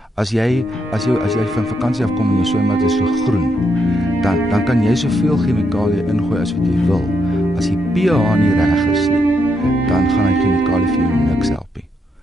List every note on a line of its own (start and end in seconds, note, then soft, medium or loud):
0.48 2.01 G#2 soft
0.48 2.04 D#3 medium
0.74 1.16 D#3 soft
0.99 1.41 D#4 soft
1.25 1.68 G#4 soft
1.51 1.94 D#4 soft
1.78 2.20 C4 soft
2.02 3.52 G#2 soft
2.02 3.55 C4 medium
2.30 2.70 D#3 soft
2.56 2.96 D#4 soft
2.80 3.21 G#4 soft
3.06 3.46 D#4 soft
3.30 3.56 C4 soft
3.54 5.03 A#1 soft
3.54 5.04 A#3 medium
3.83 4.22 F2 soft
4.07 4.47 D4 soft
4.31 4.72 G#4 soft
4.57 4.97 D4 soft
4.81 5.22 A#3 soft
5.04 6.54 A#1 soft
5.04 5.83 G#3 medium
5.32 5.72 F2 soft
5.57 5.97 D4 soft
5.82 6.56 F3 medium
5.82 6.22 G#4 soft
6.07 6.47 D4 soft
6.33 6.58 A#3 soft
6.56 8.08 A#1 soft
6.56 8.12 F3 medium
6.82 7.23 F2 soft
7.07 7.49 D4 soft
7.33 7.75 G4 soft
7.59 8.02 D4 soft
7.85 8.27 A#3 soft
8.11 9.58 A#1 soft
8.11 9.60 D4 medium
8.39 8.78 F2 soft
8.62 9.02 D4 soft
8.87 9.27 G4 soft
9.13 9.52 D4 soft
9.37 9.62 A#3 soft
9.60 11.08 C2 soft
9.60 11.12 C4 medium
9.87 10.27 G2 soft
10.13 10.52 D#4 soft
10.38 10.77 G4 soft
10.63 11.02 D#4 soft
10.89 11.27 A#3 soft
11.11 11.57 C2 soft
11.11 11.57 A#3 medium
11.38 11.57 G2 soft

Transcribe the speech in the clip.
As jy as jy as jy van vakansie af kom en jou swembad is so groen, dan dan kan jy soveel chemikalieë ingooi as wat jy wil. As die pH nie reg is nie, dan gaan hy chemikalieë vir jou niks help nie.